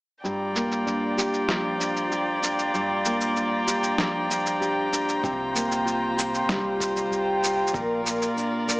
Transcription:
0.24 steel-string acoustic guitar G2 G4, string quartet F4 D5 G5 A#5, shaker
0.55 steel-string acoustic guitar A#3, shaker
0.72 shaker
0.86 steel-string acoustic guitar D4, shaker
1.17 steel-string acoustic guitar G4, shaker
1.34 shaker
1.48 steel-string acoustic guitar F3, snare, shaker
1.80 steel-string acoustic guitar D4, shaker
1.96 shaker
2.12 steel-string acoustic guitar G4, shaker
2.43 steel-string acoustic guitar D4, shaker
2.59 shaker
2.74 steel-string acoustic guitar G2 G4, shaker
3.05 steel-string acoustic guitar A#3, shaker
3.21 shaker
3.36 steel-string acoustic guitar D4, shaker
3.67 steel-string acoustic guitar G4, shaker
3.83 shaker
3.98 steel-string acoustic guitar F3, snare, shaker
4.30 steel-string acoustic guitar D4, shaker
4.46 shaker
4.61 steel-string acoustic guitar G4, shaker
4.92 steel-string acoustic guitar D4, shaker
5.09 shaker
5.23 analog synth bass C2, steel-string acoustic guitar C3 G4, string quartet F4 C5, kick, shaker
5.55 steel-string acoustic guitar A#3, shaker
5.72 shaker
5.85 steel-string acoustic guitar F4, shaker
6.17 steel-string acoustic guitar G4, shaker
6.34 shaker
6.49 analog synth bass G1, steel-string acoustic guitar G3, kick, snare, shaker
6.64 analog synth bass C2
6.80 steel-string acoustic guitar F4, kick, shaker
6.97 shaker
7.10 analog synth bass C2, steel-string acoustic guitar G4, shaker
7.44 shaker
7.67 shaker
7.73 analog synth bass A#1, steel-string acoustic guitar A#2 A#4, string quartet A#4 D5, kick, shaker
8.04 steel-string acoustic guitar A#3, shaker
8.22 shaker
8.37 steel-string acoustic guitar D4, shaker
8.67 steel-string acoustic guitar A#4, shaker

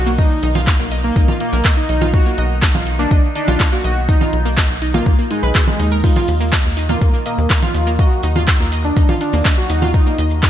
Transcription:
Already playing: analog synth bass B1, synth drone D#3 D#4, analog synth lead F#4
0.06 synth arpeggio sound A#3
0.18 analog synth lead D#4, synth arpeggio sound D#5, kick
0.43 analog synth bass B1, synth arpeggio sound D#4, closed hi-hat
0.55 synth arpeggio sound F4, low conga
0.67 kick, clap
0.80 analog synth bass B1, synth arpeggio sound A#3
0.92 synth arpeggio sound D#5, closed hi-hat
1.04 analog synth lead A#3
1.16 analog synth bass B1, synth arpeggio sound D#4, kick
1.28 synth arpeggio sound F4, low conga
1.40 analog synth lead A#3, closed hi-hat
1.53 analog synth bass B1, synth arpeggio sound A#3
1.65 synth arpeggio sound D#5, kick, clap
1.77 analog synth lead D#4
1.89 analog synth bass B1, synth arpeggio sound D#4, closed hi-hat
2.01 synth arpeggio sound F4, low conga
2.14 analog synth lead F#4, kick
2.26 synth arpeggio sound A#3
2.38 analog synth bass B1, synth arpeggio sound D#5, closed hi-hat
2.62 synth arpeggio sound D#4, kick, clap
2.75 analog synth bass B1, synth arpeggio sound F4, low conga
2.87 closed hi-hat
2.99 synth arpeggio sound A#3, analog synth lead D4
3.11 analog synth bass B1, synth arpeggio sound D#5, kick
3.35 analog synth lead D4, synth arpeggio sound D#4, closed hi-hat
3.48 analog synth bass B1, synth arpeggio sound F4, low conga
3.60 kick, clap
3.72 synth arpeggio sound A#3, analog synth lead F#4
3.84 analog synth bass B1, synth arpeggio sound D#5, closed hi-hat
4.09 synth arpeggio sound D#4, analog synth lead D#4, kick
4.21 synth arpeggio sound F4, low conga
4.33 analog synth bass B1, closed hi-hat
4.45 synth arpeggio sound A#3
4.57 synth arpeggio sound D#5, kick, clap
4.70 analog synth bass B1
4.82 synth arpeggio sound D#4, closed hi-hat
4.94 analog synth lead A#3, synth arpeggio sound F4, low conga
5.06 analog synth bass B1, kick
5.19 synth arpeggio sound A#3
5.31 analog synth lead G#3, synth arpeggio sound D#4, closed hi-hat
5.43 analog synth bass B1, synth arpeggio sound B4
5.55 synth arpeggio sound F#4, kick, clap
5.67 analog synth lead G#3, low conga
5.79 analog synth bass D#2, synth arpeggio sound D#4, closed hi-hat
5.92 synth arpeggio sound A#4
6.04 synth drone D#3 D#4, synth arpeggio sound D#4, analog synth lead F4, kick, crash, maracas
6.15 synth arpeggio sound F4, low conga, maracas
6.28 analog synth bass D#2, closed hi-hat, maracas
6.40 synth arpeggio sound A#3, maracas
6.53 synth arpeggio sound D#5, kick, clap, maracas
6.65 analog synth bass D#2, maracas
6.77 synth arpeggio sound D#4, closed hi-hat, maracas
6.89 analog synth lead A#3, synth arpeggio sound F4, low conga, maracas
7.01 analog synth bass D#2, kick, maracas
7.14 synth arpeggio sound A#3, maracas
7.26 analog synth lead A#3, synth arpeggio sound D#5, closed hi-hat, maracas
7.38 analog synth bass D#2, maracas
7.50 synth arpeggio sound D#4, kick, clap, maracas
7.62 synth arpeggio sound F4, analog synth lead F4, low conga, maracas
7.74 analog synth bass D#2, closed hi-hat, maracas
7.87 synth arpeggio sound A#3, maracas
7.99 analog synth lead F#4, synth arpeggio sound D#5, kick, maracas
8.11 maracas
8.23 analog synth bass D#2, synth arpeggio sound D#4, closed hi-hat, maracas
8.36 synth arpeggio sound F4, low conga, maracas
8.48 kick, clap, maracas
8.60 analog synth bass D#2, synth arpeggio sound A#3, maracas
8.72 synth arpeggio sound D#5, closed hi-hat, maracas
8.84 analog synth lead D4, maracas
8.97 analog synth bass D#2, synth arpeggio sound D#4, kick, maracas
9.09 synth arpeggio sound F4, low conga, maracas
9.21 analog synth lead D4, closed hi-hat, maracas
9.33 analog synth bass D#2, synth arpeggio sound A#3, maracas
9.45 synth arpeggio sound D#5, kick, clap, maracas
9.58 analog synth lead F#4, maracas
9.69 analog synth bass D#2, synth arpeggio sound D#4, closed hi-hat, maracas
9.82 synth arpeggio sound F4, low conga, maracas
9.94 analog synth lead D#4, kick, maracas
10.06 synth arpeggio sound A#3, maracas
10.18 analog synth bass D#2, synth arpeggio sound D#5, closed hi-hat, maracas
10.30 maracas
10.43 synth arpeggio sound D#4, kick, clap, maracas

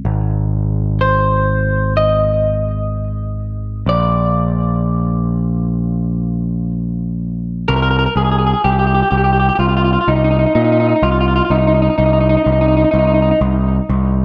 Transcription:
0.05 picked electric bass G#1
1.01 clean electric guitar C5
1.97 clean electric guitar D#5
3.86 picked electric bass A#1, clean electric guitar D5
7.68 picked electric bass C2, clean electric guitar A#4
7.76 clean electric guitar A#4
7.82 clean electric guitar A#4
7.91 clean electric guitar A#4
7.99 clean electric guitar A#4
8.06 clean electric guitar A#4
8.16 picked electric bass C2, clean electric guitar G#4
8.25 clean electric guitar G#4
8.31 clean electric guitar G#4
8.39 clean electric guitar G#4
8.47 clean electric guitar G#4
8.54 clean electric guitar G#4
8.64 picked electric bass C2, clean electric guitar G4
8.72 clean electric guitar G4
8.79 clean electric guitar G4
8.87 clean electric guitar G4
8.95 clean electric guitar G4
9.02 clean electric guitar G4
9.11 picked electric bass C2, clean electric guitar G4
9.17 clean electric guitar G4
9.24 clean electric guitar G4
9.33 clean electric guitar G4
9.40 clean electric guitar G4
9.49 clean electric guitar G4
9.55 picked electric bass C2, clean electric guitar G4
9.59 clean electric guitar F4
9.68 clean electric guitar F4
9.77 clean electric guitar F4
9.84 clean electric guitar F4
9.93 clean electric guitar F4
10.01 clean electric guitar F4
10.08 picked electric bass C2, clean electric guitar D#4
10.16 clean electric guitar D#4
10.24 clean electric guitar D#4
10.31 clean electric guitar D#4
10.39 clean electric guitar D#4
10.46 clean electric guitar D#4
10.55 picked electric bass A#2, clean electric guitar D#4
10.64 clean electric guitar D#4
10.72 clean electric guitar D#4
10.80 clean electric guitar D#4
10.89 clean electric guitar D#4
10.96 clean electric guitar D#4
11.03 picked electric bass C2, clean electric guitar F4
11.12 clean electric guitar F4
11.21 clean electric guitar F4
11.28 clean electric guitar F4
11.36 clean electric guitar F4
11.45 clean electric guitar F4
11.50 picked electric bass C2, clean electric guitar D#4
11.58 clean electric guitar D#4
11.67 clean electric guitar D#4
11.74 clean electric guitar D#4
11.82 clean electric guitar D#4
11.90 clean electric guitar D#4
11.98 picked electric bass C2, clean electric guitar D#4
12.06 clean electric guitar D#4
12.13 clean electric guitar D#4
12.21 clean electric guitar D#4
12.29 clean electric guitar D#4
12.37 clean electric guitar D#4
12.44 picked electric bass C2, clean electric guitar D#4
12.52 clean electric guitar D#4
12.61 clean electric guitar D#4
12.68 clean electric guitar D#4
12.77 clean electric guitar D#4
12.84 clean electric guitar D#4
12.91 picked electric bass C2, clean electric guitar D#4
12.99 clean electric guitar D#4
13.07 clean electric guitar D#4
13.14 clean electric guitar D#4
13.22 clean electric guitar D#4
13.31 clean electric guitar D#4
13.41 picked electric bass C2
13.90 picked electric bass C2

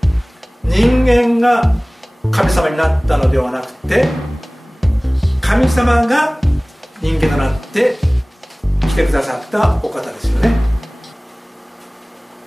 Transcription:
0.03 analog synth bass A1, kick, closed hi-hat
0.43 closed hi-hat
0.64 analog synth bass A1
0.83 snare, closed hi-hat
1.23 closed hi-hat
1.63 analog synth bass A1, kick, closed hi-hat
2.03 closed hi-hat
2.24 analog synth bass A2
2.43 analog synth bass A1, snare, closed hi-hat
2.83 analog synth bass D2, closed hi-hat
3.04 analog synth bass A1
3.23 analog synth bass D2, kick, closed hi-hat
3.63 closed hi-hat
3.84 analog synth bass D2
4.03 snare, closed hi-hat
4.43 closed hi-hat
4.83 analog synth bass A1, kick, closed hi-hat
5.04 analog synth bass C2
5.23 analog synth bass C2, kick, closed hi-hat
5.44 analog synth bass A1
5.63 analog synth bass D2, snare, closed hi-hat
5.84 analog synth bass D2
6.03 closed hi-hat
6.43 analog synth bass G1, kick, closed hi-hat
6.83 closed hi-hat
7.04 analog synth bass G1
7.23 snare, closed hi-hat
7.63 closed hi-hat
8.03 analog synth bass B1, kick, closed hi-hat
8.43 closed hi-hat
8.64 analog synth bass G1
8.83 snare, closed hi-hat
9.23 closed hi-hat
9.63 analog synth bass A1, kick, closed hi-hat, tambourine
9.84 tambourine
10.03 closed hi-hat
10.24 analog synth bass A1, tambourine
10.43 snare, closed hi-hat, tambourine
10.64 tambourine
10.83 closed hi-hat
11.04 tambourine

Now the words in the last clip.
人間が神様になったのではなくて神様が人間となって来てくださったお方ですよね。